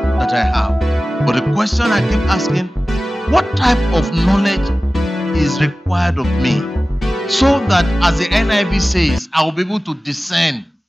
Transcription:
0.00 0.22 C#2 medium
0.00 0.34 A3 medium
0.00 0.35 C#4 medium
0.00 0.35 E4 medium
0.00 0.35 G4 medium
0.00 0.35 B4 medium
0.00 0.17 E5 loud
0.18 0.58 F#5 loud
0.43 0.52 C#2 medium
0.55 0.65 C2 loud
0.55 2.11 E5 loud
0.69 0.77 C#2 medium
0.81 0.99 D2 loud
0.81 1.50 A3 medium
0.81 1.50 D4 medium
0.81 1.50 E4 medium
0.81 1.50 F#4 medium
0.81 1.50 B4 medium
1.20 1.29 D3 medium
1.33 1.38 D3 soft
1.46 1.55 D3 medium
1.72 1.81 D2 loud
1.84 2.53 A3 loud
1.84 2.53 D4 loud
1.84 2.54 E4 loud
1.84 2.54 F#4 loud
1.84 2.54 B4 loud
1.98 2.07 B2 medium
2.10 2.20 B1 loud
2.24 2.33 D2 medium
2.50 2.58 D3 loud
2.76 2.84 F#1 loud
2.88 2.98 G1 medium
2.88 3.57 A3 medium
2.88 3.57 F#4 medium
2.88 3.57 G4 medium
2.88 3.57 B4 loud
3.27 3.36 D2 medium
3.40 3.45 G2 soft
3.53 3.62 G2 medium
3.65 4.02 A1 loud
3.65 4.07 A3 medium
3.65 4.07 C#4 medium
3.65 4.08 G4 medium
3.65 4.08 B4 loud
4.17 4.35 A1 medium
4.17 4.68 A3 medium
4.17 4.69 C#4 medium
4.17 4.69 G4 medium
4.17 4.69 B4 loud
4.56 4.65 G1 medium
4.69 4.79 C2 loud
4.82 4.91 C#2 medium
4.94 5.04 D2 medium
4.94 5.64 F#3 medium
4.94 5.64 D4 medium
4.94 5.64 E4 medium
4.94 5.64 B4 loud
5.34 5.43 D2 medium
5.46 5.52 D3 soft
5.60 5.69 D3 medium
5.86 6.00 F#2 medium
5.98 6.17 E2 medium
6.24 6.42 D2 medium
6.24 6.75 F#3 medium
6.24 6.75 D4 medium
6.24 6.76 E4 medium
6.24 6.76 B4 medium
6.50 6.60 D3 medium
6.76 6.85 D2 medium
6.89 6.98 F#1 medium
7.01 7.11 G1 medium
7.01 7.71 A3 medium
7.01 7.71 F#4 medium
7.01 7.71 G4 loud
7.01 7.71 B4 loud
7.41 7.50 D2 medium
7.53 7.59 G2 medium
7.67 7.76 G2 medium
7.79 8.16 A1 loud
7.79 8.21 A3 medium
7.79 8.21 C#4 medium
7.79 8.21 G4 medium
7.79 8.21 B4 loud
8.31 8.49 A1 medium
8.31 8.82 A3 medium
8.31 8.82 C#4 medium
8.31 8.83 G4 medium
8.31 8.83 B4 loud
8.71 8.79 G1 medium
8.83 8.92 C2 loud
8.96 9.05 C#2 medium
9.08 9.18 D2 loud
9.08 9.18 F#3 medium
9.08 9.18 D4 loud
9.08 9.18 E4 medium
9.08 9.18 B4 loud

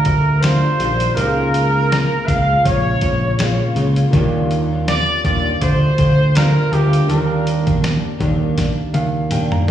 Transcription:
0.00 0.42 G3 medium
0.00 1.12 A#3 medium
0.00 0.43 D4 medium
0.00 1.13 D4 medium
0.00 0.45 F4 medium
0.00 1.14 F4 medium
0.00 1.14 G4 medium
0.00 0.43 A#4 loud
0.05 0.65 D2 medium
0.05 kick medium
0.05 closed hi-hat medium
0.41 0.79 G3 medium
0.41 0.80 D4 medium
0.41 1.16 C5 medium
0.41 snare loud
0.41 closed hi-hat loud
0.46 0.81 F4 medium
0.79 1.09 A#1 medium
0.79 1.16 D#3 medium
0.79 1.17 G3 medium
0.79 1.18 D4 medium
0.79 1.18 F4 medium
0.79 closed hi-hat medium
1.00 closed hi-hat medium
1.14 2.07 C#2 loud
1.14 1.74 C#3 medium
1.14 1.74 G#3 medium
1.14 4.08 A#3 medium
1.14 1.75 A#3 medium
1.14 4.09 D#4 medium
1.14 4.10 F4 medium
1.14 2.28 A#4 loud
1.14 closed hi-hat medium
1.19 1.73 F4 medium
1.19 1.25 G4 medium
1.26 4.14 G#4 medium
1.54 closed hi-hat medium
1.74 2.28 G#3 soft
1.74 2.28 A#3 soft
1.74 2.28 F4 medium
1.92 snare medium
1.92 closed hi-hat medium
2.26 2.58 C#2 medium
2.26 3.37 C#3 medium
2.26 3.38 G#3 medium
2.26 3.40 A#3 medium
2.26 2.64 F5 loud
2.26 kick medium
2.26 closed hi-hat medium
2.31 3.41 F4 medium
2.65 2.95 A#1 medium
2.65 3.72 C#5 loud
2.65 kick loud
2.65 closed hi-hat medium
3.01 3.61 A#1 medium
3.01 kick medium
3.01 closed hi-hat medium
3.38 3.74 C#3 medium
3.38 3.75 G#3 medium
3.38 3.76 A#3 medium
3.38 3.77 F4 medium
3.38 snare loud
3.38 closed hi-hat medium
3.75 4.06 C#2 medium
3.75 4.12 C#3 medium
3.75 4.13 G#3 medium
3.75 4.14 A#3 medium
3.75 4.14 F4 medium
3.75 closed hi-hat medium
3.96 closed hi-hat medium
4.11 5.04 D#2 loud
4.11 4.70 D#3 medium
4.11 4.71 G3 medium
4.11 7.04 A#3 medium
4.11 7.05 D4 medium
4.11 4.70 D4 medium
4.11 7.06 F4 medium
4.11 kick loud
4.11 closed hi-hat medium
4.15 4.68 F4 loud
4.15 7.07 G4 medium
4.51 closed hi-hat medium
4.69 5.25 D4 medium
4.69 5.24 F4 medium
4.73 5.24 G3 medium
4.88 5.23 D5 loud
4.88 snare loud
4.88 closed hi-hat medium
5.25 5.54 D#2 loud
5.25 6.35 G3 medium
5.25 6.37 D4 medium
5.25 6.37 F4 medium
5.25 5.63 D5 loud
5.25 kick medium
5.25 closed hi-hat medium
5.62 5.91 D2 medium
5.62 6.38 C5 loud
5.62 kick loud
5.62 closed hi-hat medium
5.98 6.58 D2 medium
5.98 kick medium
5.98 closed hi-hat medium
6.35 6.72 G3 medium
6.35 6.73 D4 medium
6.35 6.74 F4 medium
6.35 6.74 A#4 loud
6.35 snare loud
6.35 closed hi-hat medium
6.72 7.02 D2 medium
6.72 7.08 G3 medium
6.72 7.10 D4 medium
6.72 7.11 F4 medium
6.72 7.10 G4 medium
6.72 closed hi-hat medium
6.93 closed hi-hat medium
7.07 8.00 D#2 loud
7.07 7.66 D#3 medium
7.07 7.67 G3 medium
7.07 9.63 A#3 medium
7.07 7.66 A#3 medium
7.07 9.64 D4 medium
7.07 9.65 F4 medium
7.07 7.80 A#4 medium
7.07 closed hi-hat medium
7.11 7.65 D4 medium
7.11 9.66 G4 medium
7.47 closed hi-hat medium
7.66 8.19 G3 soft
7.66 8.20 A#3 soft
7.66 8.20 D4 medium
7.66 kick loud
7.66 closed hi-hat medium
7.84 snare loud
7.84 closed hi-hat medium
8.19 8.66 D#2 loud
8.19 9.30 D#3 medium
8.19 9.31 G3 medium
8.19 9.32 A#3 medium
8.19 9.33 D4 medium
8.19 kick medium
8.19 closed hi-hat medium
8.58 kick loud
8.58 snare medium
8.58 closed hi-hat loud
8.94 9.54 D#2 loud
8.94 9.28 F5 medium
8.94 closed hi-hat medium
8.94 high tom medium
9.30 9.68 D#3 medium
9.30 9.67 G3 medium
9.30 9.68 A#3 medium
9.30 9.51 G5 medium
9.30 closed hi-hat medium
9.30 mid tom medium
9.34 9.70 D4 medium
9.51 9.71 A#5 medium
9.51 mid tom medium
9.67 9.71 A#3 medium

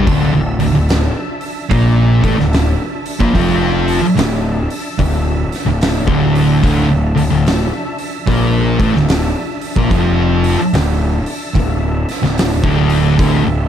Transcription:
0.06 0.31 D1 medium
0.06 0.32 D2 medium
0.06 0.32 D3 loud
0.06 13.68 D4 medium
0.06 13.68 E5 medium
0.06 13.68 A5 medium
0.06 kick loud
0.06 open hi-hat medium
0.33 0.58 D1 medium
0.33 0.59 D2 medium
0.60 0.73 D1 medium
0.60 0.74 D2 medium
0.60 open hi-hat medium
0.74 1.12 D1 medium
0.74 1.05 D2 medium
0.89 snare loud
0.89 open hi-hat medium
1.41 open hi-hat medium
1.71 2.20 A#1 medium
1.71 2.22 A#2 loud
1.71 2.22 A#3 loud
1.71 kick loud
1.71 open hi-hat medium
2.24 2.37 A1 medium
2.24 2.37 A2 medium
2.24 2.38 A3 loud
2.24 kick loud
2.24 open hi-hat medium
2.38 2.77 D1 medium
2.38 2.69 D2 medium
2.38 snare soft
2.53 snare loud
2.53 open hi-hat medium
3.06 open hi-hat medium
3.20 3.34 A#1 medium
3.20 3.34 A#2 medium
3.20 3.34 A#3 loud
3.20 kick loud
3.35 3.98 F1 medium
3.35 4.01 F2 medium
3.35 4.02 F3 loud
3.35 kick loud
3.35 open hi-hat medium
3.88 open hi-hat medium
4.02 muted distorted electric guitar stroke medium
4.02 muted picked electric bass stroke soft
4.16 4.67 D1 medium
4.16 4.59 D2 medium
4.16 snare loud
4.16 open hi-hat medium
4.70 open hi-hat medium
4.99 5.48 D1 medium
4.99 5.41 D2 medium
4.99 kick medium
4.99 open hi-hat medium
5.52 snare soft
5.52 open hi-hat medium
5.66 6.05 D1 medium
5.66 5.97 D2 medium
5.81 snare loud
5.81 open hi-hat medium
6.07 6.60 D1 loud
6.07 6.62 D2 medium
6.07 6.62 D3 loud
6.07 kick loud
6.35 open hi-hat medium
6.63 6.88 D1 medium
6.63 6.88 D2 loud
6.63 6.88 D3 loud
6.63 kick loud
6.63 open hi-hat medium
6.89 7.14 D1 medium
6.89 7.14 D2 medium
7.15 7.29 D1 medium
7.15 7.30 D2 medium
7.15 open hi-hat medium
7.31 7.69 D1 medium
7.31 7.61 D2 medium
7.46 snare loud
7.46 open hi-hat medium
7.98 open hi-hat medium
8.27 8.76 A#1 medium
8.27 8.79 A#2 medium
8.27 8.79 A#3 loud
8.27 kick loud
8.27 open hi-hat medium
8.80 8.93 A1 medium
8.80 8.94 A2 loud
8.80 8.94 A3 loud
8.80 kick loud
8.80 open hi-hat medium
8.94 9.32 D1 medium
8.94 9.26 D2 medium
8.94 snare soft
9.09 snare loud
9.09 open hi-hat medium
9.61 open hi-hat medium
9.76 9.90 A#1 loud
9.76 9.91 A#2 medium
9.76 9.91 A#3 medium
9.76 kick loud
9.91 10.55 F1 medium
9.91 10.58 F2 medium
9.91 10.58 F3 loud
9.91 kick loud
9.91 open hi-hat medium
10.44 open hi-hat medium
10.58 muted picked electric bass stroke soft
10.58 muted distorted electric guitar stroke medium
10.73 11.22 D1 medium
10.73 11.16 D2 medium
10.73 snare loud
10.73 open hi-hat medium
11.26 open hi-hat medium
11.55 12.04 D1 medium
11.55 11.98 D2 medium
11.55 kick medium
11.55 open hi-hat medium
12.09 snare soft
12.09 open hi-hat medium
12.23 12.61 D1 medium
12.23 12.53 D2 medium
12.23 snare soft
12.38 snare loud
12.38 open hi-hat medium
12.63 13.16 D1 loud
12.63 13.17 D2 medium
12.63 13.18 D3 loud
12.63 kick loud
12.90 open hi-hat medium
13.18 13.44 D1 medium
13.18 13.44 D2 loud
13.18 13.44 D3 loud
13.18 kick loud
13.18 open hi-hat medium
13.45 13.68 D1 medium
13.45 13.68 D2 medium

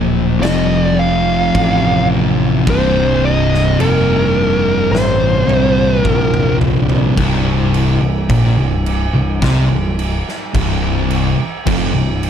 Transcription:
0.00 0.38 D1 medium
0.00 0.38 A#2 medium
0.00 0.39 F3 loud
0.00 0.40 A#3 loud
0.40 1.50 F1 medium
0.40 2.63 F2 loud
0.40 2.64 C3 loud
0.40 2.64 F3 loud
0.40 0.84 D#5 loud
0.40 crash medium
0.45 snare loud
0.84 1.00 D5 loud
0.99 2.07 F5 loud
1.55 2.63 A1 medium
1.55 kick medium
1.55 crash medium
2.66 3.75 C1 loud
2.66 5.44 C2 loud
2.66 5.45 G2 medium
2.66 5.45 C3 medium
2.66 3.25 C5 loud
2.66 kick loud
2.66 crash medium
3.25 3.77 D#5 loud
3.54 snare soft
3.78 4.87 F1 medium
3.78 4.96 A#4 medium
3.78 crash medium
4.91 5.44 A1 medium
4.91 6.01 C5 medium
4.91 snare medium
5.47 6.00 C2 medium
5.47 6.01 C2 medium
5.47 6.01 G2 medium
5.47 6.00 C3 medium
5.47 high tom medium
6.01 7.13 A#1 medium
6.01 7.13 C2 medium
6.01 7.13 G2 medium
6.01 6.56 A#4 medium
6.05 7.14 C3 medium
6.05 kick medium
6.05 mid tom medium
6.34 mid tom medium
6.61 floor tom loud
6.89 floor tom loud
7.17 7.97 C1 loud
7.17 7.99 C2 loud
7.17 kick loud
7.17 crash medium
7.74 crash medium
8.01 8.27 C1 medium
8.01 8.29 C2 medium
8.29 8.55 A#1 medium
8.29 8.56 A#2 loud
8.29 kick loud
8.29 crash medium
8.57 9.09 C1 medium
8.57 9.02 C2 medium
8.86 crash medium
9.13 9.39 C1 medium
9.13 9.42 C2 medium
9.42 9.68 C2 loud
9.42 9.68 C3 loud
9.42 kick loud
9.42 snare loud
9.42 crash medium
9.69 10.22 C1 medium
9.69 10.14 C2 medium
9.99 crash medium
10.28 snare soft
10.54 11.34 C1 medium
10.54 11.37 C2 medium
10.54 kick loud
10.54 crash medium
11.10 crash medium
11.38 muted picked electric bass stroke soft
11.38 muted distorted electric guitar stroke medium
11.66 11.93 F1 loud
11.66 11.93 F2 loud
11.66 kick loud
11.66 crash medium
11.93 12.29 C1 medium
11.93 12.29 C2 medium
12.23 crash medium

